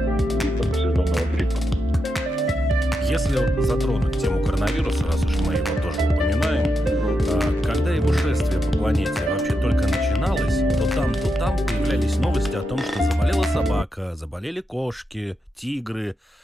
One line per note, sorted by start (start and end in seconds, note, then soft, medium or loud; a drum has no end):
0.00 0.67 A1 medium
0.00 2.49 D3 medium
0.00 2.49 A3 medium
0.00 4.88 C4 medium
0.00 2.49 F4 medium
0.00 4.24 E5 medium
0.07 0.75 G4 medium
0.19 kick loud
0.19 closed hi-hat medium
0.30 closed hi-hat medium
0.41 kick loud
0.41 clap loud
0.63 finger snap medium
0.63 kick loud
0.63 closed hi-hat medium
0.66 kick medium
0.68 kick medium
0.71 1.41 D2 loud
0.71 1.57 A4 medium
0.71 kick medium
0.71 closed hi-hat medium
0.96 kick loud
1.07 closed hi-hat soft
1.14 kick loud
1.14 clap loud
1.14 closed hi-hat soft
1.18 closed hi-hat medium
1.21 closed hi-hat soft
1.40 1.85 A1 medium
1.40 finger snap medium
1.40 kick loud
1.50 closed hi-hat soft
1.56 closed hi-hat soft
1.61 closed hi-hat medium
1.67 closed hi-hat soft
1.72 finger snap medium
1.72 kick loud
1.83 1.96 D2 loud
1.94 kick loud
1.94 closed hi-hat medium
2.04 2.25 C5 loud
2.04 closed hi-hat medium
2.16 kick loud
2.16 clap loud
2.26 2.49 D5 loud
2.38 closed hi-hat medium
2.47 3.16 C2 loud
2.47 4.24 C3 medium
2.47 2.69 E5 loud
2.47 kick loud
2.47 closed hi-hat medium
2.66 10.20 D4 medium
2.66 3.38 D5 loud
2.71 kick loud
2.82 closed hi-hat medium
2.93 kick loud
2.93 clap loud
2.93 closed hi-hat medium
3.15 4.17 G1 medium
3.15 finger snap medium
3.26 4.94 G4 medium
3.26 kick loud
3.26 closed hi-hat soft
3.29 closed hi-hat soft
3.33 3.58 C5 loud
3.33 closed hi-hat soft
3.37 closed hi-hat medium
3.48 kick loud
3.57 4.25 G4 medium
3.64 kick loud
3.70 closed hi-hat medium
3.81 closed hi-hat medium
4.02 kick loud
4.13 finger snap medium
4.13 closed hi-hat medium
4.23 4.91 G1 loud
4.23 5.99 G3 medium
4.23 5.07 A#4 medium
4.23 kick loud
4.23 closed hi-hat medium
4.46 5.99 A#4 medium
4.46 kick loud
4.46 closed hi-hat soft
4.57 closed hi-hat soft
4.68 clap loud
4.68 closed hi-hat medium
4.79 kick loud
4.90 5.35 D2 medium
4.90 finger snap medium
4.93 finger snap soft
4.95 finger snap soft
4.98 7.40 A4 medium
4.98 finger snap soft
5.01 5.99 F5 medium
5.01 finger snap soft
5.01 kick loud
5.04 finger snap soft
5.06 finger snap soft
5.09 finger snap soft
5.09 closed hi-hat medium
5.23 finger snap soft
5.23 kick loud
5.28 finger snap soft
5.34 5.47 G1 loud
5.34 finger snap soft
5.34 closed hi-hat soft
5.36 finger snap soft
5.36 closed hi-hat soft
5.39 closed hi-hat soft
5.42 closed hi-hat soft
5.45 closed hi-hat medium
5.47 closed hi-hat soft
5.50 closed hi-hat soft
5.53 5.77 C5 loud
5.53 kick loud
5.53 closed hi-hat soft
5.56 closed hi-hat medium
5.67 clap loud
5.76 5.97 D5 medium
5.76 kick loud
5.94 6.19 E5 loud
5.94 closed hi-hat soft
5.99 6.67 D2 loud
5.99 9.50 D3 medium
5.99 closed hi-hat medium
6.10 6.20 D5 medium
6.10 kick loud
6.15 9.50 F4 medium
6.20 6.31 D4 medium
6.20 6.82 D5 loud
6.32 closed hi-hat soft
6.43 6.49 A3 medium
6.43 kick loud
6.43 clap loud
6.43 closed hi-hat medium
6.54 6.64 D3 medium
6.64 7.68 A1 medium
6.64 6.75 D4 medium
6.64 10.20 C5 medium
6.64 finger snap medium
6.64 kick loud
6.76 closed hi-hat soft
6.85 7.09 C5 loud
6.85 6.97 D5 medium
6.85 kick loud
6.85 closed hi-hat medium
6.98 7.08 D4 medium
7.07 7.70 G4 medium
7.20 7.26 A3 medium
7.20 kick loud
7.20 closed hi-hat soft
7.23 closed hi-hat soft
7.25 closed hi-hat soft
7.28 7.40 D3 medium
7.28 closed hi-hat soft
7.31 closed hi-hat medium
7.42 7.51 D4 medium
7.42 clap loud
7.47 kick loud
7.57 11.25 E5 medium
7.64 7.73 D5 medium
7.64 finger snap soft
7.64 kick loud
7.64 closed hi-hat soft
7.71 8.42 D2 loud
7.71 7.84 D4 medium
7.71 8.57 A4 medium
7.71 finger snap soft
7.71 closed hi-hat medium
7.78 finger snap soft
7.96 8.02 A3 medium
7.96 kick medium
7.99 kick medium
8.02 kick medium
8.05 8.17 D3 medium
8.05 kick medium
8.05 closed hi-hat soft
8.07 kick medium
8.10 kick medium
8.13 kick medium
8.16 8.28 D4 medium
8.16 kick loud
8.16 clap loud
8.16 closed hi-hat medium
8.18 kick loud
8.40 8.86 A1 medium
8.40 8.50 D5 medium
8.40 finger snap medium
8.40 kick loud
8.51 8.61 D4 medium
8.51 closed hi-hat soft
8.62 closed hi-hat medium
8.73 8.79 A3 medium
8.73 finger snap soft
8.73 kick loud
8.84 8.97 D2 loud
8.84 8.94 D3 medium
8.95 9.05 D4 medium
8.95 kick loud
8.95 closed hi-hat soft
9.05 9.26 C5 medium
9.05 closed hi-hat medium
9.17 9.27 D5 medium
9.17 kick loud
9.17 clap loud
9.26 9.37 D4 medium
9.26 9.95 D5 loud
9.39 closed hi-hat soft
9.50 10.17 C2 loud
9.50 11.25 C3 medium
9.50 9.55 G3 medium
9.50 kick loud
9.50 closed hi-hat medium
9.57 11.95 C4 medium
9.61 9.70 C3 medium
9.72 9.81 C4 medium
9.72 kick loud
9.83 closed hi-hat medium
9.88 10.38 E5 loud
9.88 closed hi-hat medium
9.93 10.03 C5 medium
9.93 kick loud
9.93 clap loud
10.04 10.14 C4 medium
10.09 11.95 D5 medium
10.15 11.18 G1 medium
10.15 finger snap medium
10.20 11.95 G4 medium
10.26 10.32 G3 medium
10.26 kick loud
10.26 closed hi-hat soft
10.36 10.47 C3 medium
10.36 10.77 D5 loud
10.36 closed hi-hat medium
10.48 10.58 C4 medium
10.48 kick loud
10.70 10.80 C5 medium
10.70 kick medium
10.70 closed hi-hat soft
10.74 kick medium
10.74 closed hi-hat soft
10.77 10.91 C4 medium
10.77 11.03 C5 medium
10.77 kick medium
10.77 closed hi-hat soft
10.81 kick medium
10.81 closed hi-hat medium
10.85 kick soft
10.85 closed hi-hat soft
10.88 kick soft
10.88 clap loud
10.88 closed hi-hat soft
11.02 11.09 G3 medium
11.02 12.52 D5 medium
11.02 kick loud
11.14 11.24 C3 medium
11.14 finger snap medium
11.14 closed hi-hat soft
11.18 closed hi-hat soft
11.21 11.92 G1 loud
11.21 12.56 G3 medium
11.21 11.34 G4 medium
11.21 kick loud
11.21 closed hi-hat soft
11.25 closed hi-hat medium
11.29 closed hi-hat soft
11.32 finger snap soft
11.32 closed hi-hat soft
11.40 12.56 D4 medium
11.47 11.56 G5 medium
11.47 kick loud
11.58 11.67 G4 medium
11.58 closed hi-hat medium
11.69 clap loud
11.69 closed hi-hat medium
11.80 11.85 D4 medium
11.85 closed hi-hat soft
11.91 12.36 D2 medium
11.91 12.00 G3 medium
11.91 finger snap medium
12.01 12.11 G4 medium
12.01 closed hi-hat soft
12.13 closed hi-hat medium
12.23 12.33 G5 medium
12.23 finger snap medium
12.23 kick loud
12.34 12.48 G1 loud
12.34 12.44 G4 medium
12.34 closed hi-hat soft
12.45 finger snap medium
12.45 closed hi-hat medium
12.78 cross-stick medium
12.81 cross-stick soft
12.84 cross-stick soft
12.86 cross-stick soft
12.89 cross-stick medium
12.93 cross-stick medium
12.96 13.67 D2 loud
12.96 13.83 D3 medium
12.96 13.10 D4 medium
12.96 13.45 F5 medium
12.96 cross-stick soft
13.11 finger snap medium
13.11 closed hi-hat medium
13.16 13.83 C5 medium
13.22 13.32 D5 medium
13.22 kick loud
13.33 13.43 D4 medium
13.33 closed hi-hat loud
13.42 13.83 E5 medium
13.42 finger snap medium
13.42 clap loud
13.55 13.61 A3 medium
13.55 kick loud
13.66 13.83 A1 medium
13.66 13.75 D3 medium
13.66 closed hi-hat medium
13.77 13.83 D4 medium